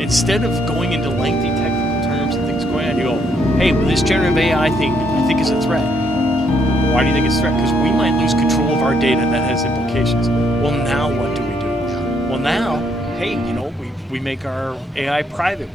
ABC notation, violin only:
X:1
M:3/4
L:1/8
Q:1/4=53
K:Bb
V:1 name="Violin"
f2 g2 f2 | e g a2 f2 | [K:Bbmix] g2 a2 g2 | d4- d z |]